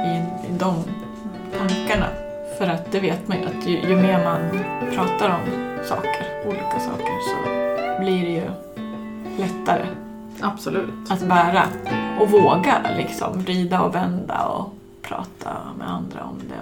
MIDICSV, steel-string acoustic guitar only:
0, 0, Header, 1, 2, 480
1, 0, Start_track
1, 0, Key_signature, 2, "major"
1, 0, Tempo, 492207
1, 60, Time_signature, 4, 2, 24, 8
1, 12866, End_track
2, 0, Start_track
2, 0, Title_t, "Steel-string acoustic guitar"
2, 0, Program_c, 0, 25
2, 0, Note_on_c, 0, 57, 66
2, 0, Note_on_c, 0, 62, 45
2, 0, Note_on_c, 0, 66, 57
2, 56, Note_on_c, 0, 38, 75
2, 503, Note_off_c, 0, 38, 0
2, 534, Note_on_c, 0, 38, 60
2, 845, Note_off_c, 0, 57, 0
2, 849, Note_on_c, 0, 57, 46
2, 981, Note_off_c, 0, 38, 0
2, 997, Note_on_c, 0, 38, 72
2, 1303, Note_off_c, 0, 66, 0
2, 1306, Note_on_c, 0, 66, 60
2, 1452, Note_off_c, 0, 38, 0
2, 1485, Note_on_c, 0, 38, 79
2, 1486, Note_off_c, 0, 57, 0
2, 1490, Note_on_c, 0, 55, 64
2, 1644, Note_off_c, 0, 55, 0
2, 1644, Note_on_c, 0, 57, 47
2, 1802, Note_off_c, 0, 62, 0
2, 1806, Note_on_c, 0, 62, 51
2, 1936, Note_off_c, 0, 38, 0
2, 1945, Note_off_c, 0, 66, 0
2, 1967, Note_on_c, 0, 38, 80
2, 1972, Note_off_c, 0, 57, 0
2, 2416, Note_off_c, 0, 38, 0
2, 2452, Note_on_c, 0, 38, 63
2, 2783, Note_on_c, 0, 57, 50
2, 2898, Note_off_c, 0, 38, 0
2, 2928, Note_on_c, 0, 38, 74
2, 3249, Note_on_c, 0, 66, 61
2, 3377, Note_off_c, 0, 38, 0
2, 3417, Note_off_c, 0, 57, 0
2, 3417, Note_on_c, 0, 38, 71
2, 3428, Note_on_c, 0, 57, 60
2, 3729, Note_off_c, 0, 62, 0
2, 3733, Note_on_c, 0, 62, 53
2, 3861, Note_off_c, 0, 38, 0
2, 3870, Note_on_c, 0, 43, 66
2, 3876, Note_off_c, 0, 66, 0
2, 3879, Note_on_c, 0, 50, 61
2, 3880, Note_off_c, 0, 57, 0
2, 3893, Note_on_c, 0, 59, 60
2, 3899, Note_off_c, 0, 62, 0
2, 3903, Note_on_c, 0, 62, 61
2, 3909, Note_on_c, 0, 67, 64
2, 4328, Note_off_c, 0, 43, 0
2, 4365, Note_on_c, 0, 43, 62
2, 4684, Note_off_c, 0, 59, 0
2, 4688, Note_on_c, 0, 59, 47
2, 4815, Note_off_c, 0, 43, 0
2, 4842, Note_on_c, 0, 43, 71
2, 5137, Note_off_c, 0, 67, 0
2, 5149, Note_on_c, 0, 67, 60
2, 5294, Note_off_c, 0, 43, 0
2, 5312, Note_off_c, 0, 59, 0
2, 5318, Note_on_c, 0, 43, 80
2, 5324, Note_on_c, 0, 59, 57
2, 5618, Note_off_c, 0, 62, 0
2, 5622, Note_on_c, 0, 62, 50
2, 5763, Note_off_c, 0, 43, 0
2, 5774, Note_on_c, 0, 43, 80
2, 5787, Note_off_c, 0, 67, 0
2, 5789, Note_off_c, 0, 59, 0
2, 6241, Note_off_c, 0, 43, 0
2, 6259, Note_on_c, 0, 43, 57
2, 6585, Note_on_c, 0, 59, 51
2, 6724, Note_off_c, 0, 43, 0
2, 6762, Note_on_c, 0, 43, 77
2, 7080, Note_on_c, 0, 67, 63
2, 7216, Note_off_c, 0, 43, 0
2, 7246, Note_off_c, 0, 59, 0
2, 7246, Note_on_c, 0, 43, 76
2, 7259, Note_on_c, 0, 59, 65
2, 7558, Note_off_c, 0, 62, 0
2, 7562, Note_on_c, 0, 62, 46
2, 7698, Note_off_c, 0, 43, 0
2, 7714, Note_off_c, 0, 67, 0
2, 7718, Note_off_c, 0, 59, 0
2, 7725, Note_on_c, 0, 38, 72
2, 7729, Note_off_c, 0, 50, 0
2, 8177, Note_off_c, 0, 38, 0
2, 8213, Note_on_c, 0, 38, 64
2, 8547, Note_on_c, 0, 57, 49
2, 8661, Note_off_c, 0, 38, 0
2, 8707, Note_on_c, 0, 38, 74
2, 9019, Note_on_c, 0, 66, 56
2, 9148, Note_off_c, 0, 38, 0
2, 9187, Note_off_c, 0, 57, 0
2, 9187, Note_on_c, 0, 38, 79
2, 9191, Note_on_c, 0, 57, 63
2, 9505, Note_off_c, 0, 62, 0
2, 9508, Note_on_c, 0, 62, 50
2, 9629, Note_off_c, 0, 38, 0
2, 9643, Note_off_c, 0, 66, 0
2, 9648, Note_off_c, 0, 62, 0
2, 9672, Note_on_c, 0, 38, 75
2, 10111, Note_off_c, 0, 38, 0
2, 10137, Note_on_c, 0, 38, 65
2, 10454, Note_off_c, 0, 57, 0
2, 10458, Note_on_c, 0, 57, 49
2, 10584, Note_off_c, 0, 38, 0
2, 10612, Note_on_c, 0, 38, 70
2, 10930, Note_on_c, 0, 66, 60
2, 11061, Note_off_c, 0, 38, 0
2, 11096, Note_on_c, 0, 42, 63
2, 11407, Note_off_c, 0, 42, 0
2, 11415, Note_on_c, 0, 43, 53
2, 11559, Note_off_c, 0, 66, 0
2, 11563, Note_off_c, 0, 57, 0
2, 11582, Note_off_c, 0, 43, 0
2, 11588, Note_on_c, 0, 45, 74
2, 11595, Note_on_c, 0, 52, 64
2, 11604, Note_on_c, 0, 57, 66
2, 11609, Note_on_c, 0, 61, 66
2, 11620, Note_on_c, 0, 69, 73
2, 12030, Note_off_c, 0, 45, 0
2, 12061, Note_on_c, 0, 45, 61
2, 12364, Note_off_c, 0, 57, 0
2, 12376, Note_on_c, 0, 57, 49
2, 12506, Note_off_c, 0, 45, 0
2, 12532, Note_on_c, 0, 45, 64
2, 12843, Note_off_c, 0, 69, 0
2, 12866, Note_off_c, 0, 45, 0
2, 12866, Note_off_c, 0, 52, 0
2, 12866, Note_off_c, 0, 57, 0
2, 12866, Note_off_c, 0, 61, 0
2, 12866, End_track
0, 0, End_of_file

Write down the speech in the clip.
i, i de tankarna. För att det vet man ju att ju, ju mer man pratar om saker, olika saker, så blir det ju lättare Absolut. att bära. Och våga liksom vrida och vända och prata med andra om det.